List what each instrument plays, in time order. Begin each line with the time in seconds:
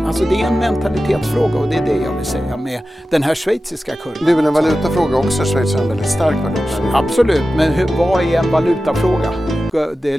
Already playing: analog synth bass A1, nylon-string guitar E3 A3 C4 E4
0.13 analog synth bass C2, nylon-string guitar A3 C4 E4, steel-string acoustic guitar A4
0.40 analog synth bass D2, nylon-string guitar D3 A3 D4 F#4, grand piano A3 F#4 D5
0.66 nylon-string guitar A3 D4 F#4
0.94 nylon-string guitar D3 A3 D4 F#4, steel-string acoustic guitar G4
1.21 analog synth bass A1, steel-string acoustic guitar F#4
1.74 analog synth bass C2, grand piano A3 F#4 D5, nylon-string guitar A3 D4 F#4
1.99 nylon-string guitar D3 A3 D4 F#4
2.27 analog synth bass C2, nylon-string guitar A3 D4 F#4
3.89 steel-string acoustic guitar G4
4.15 steel-string acoustic guitar A4
4.67 analog synth bass G1, nylon-string guitar G2 D3 G3 B3 D4 G4, grand piano B3 D4 G4 C#5, steel-string acoustic guitar B4
4.76 grand piano D5
4.95 nylon-string guitar G3 B3 D4 G4, steel-string acoustic guitar D5
5.09 analog synth bass G1
5.21 nylon-string guitar G2 D3 G3 B3 D4 G4, steel-string acoustic guitar B4
5.75 nylon-string guitar G3 B3 D4 G4, steel-string acoustic guitar B4
6.01 analog synth bass G1, nylon-string guitar G3 B3 D4 G4, grand piano B3 D4 G4 D5, steel-string acoustic guitar G4
6.29 nylon-string guitar G2 D3 G3 B3 D4 G4
6.54 analog synth bass C2, nylon-string guitar G3 E4 A4, grand piano A3 E4 G4 C5, steel-string acoustic guitar A4
6.81 nylon-string guitar C3 E3 G3 E4 A4
7.07 nylon-string guitar G3 E4 A4, steel-string acoustic guitar B4
7.22 analog synth bass C2
7.34 nylon-string guitar C3 E3 G3 E4 A4, steel-string acoustic guitar A4
7.88 nylon-string guitar E3 G3 E4 A4, steel-string acoustic guitar G4
8.13 analog synth bass C2, nylon-string guitar G3 E4 A4, grand piano A3 E4 G4 C5, steel-string acoustic guitar G4
8.40 nylon-string guitar C3 E3 G3 E4 A4, steel-string acoustic guitar A4
8.67 nylon-string guitar G3 E4 A4
8.93 analog synth bass A1, nylon-string guitar A2 E3 C4 E4 A4, grand piano A3 C4 E4 C5, steel-string acoustic guitar C5
9.19 nylon-string guitar C4 E4 A4
9.24 steel-string acoustic guitar E5
9.35 analog synth bass A1
9.46 nylon-string guitar A2 E3 C4 E4 A4, steel-string acoustic guitar C5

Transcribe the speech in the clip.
Alltså det är en mentalitetsfråga och det är det jag vill säga med den här schweiziska kurvan. Det är väl en valutafråga också? Schweiz har en väldigt stark valuta. Absolut, men hur, vad är en valutafråga? Det,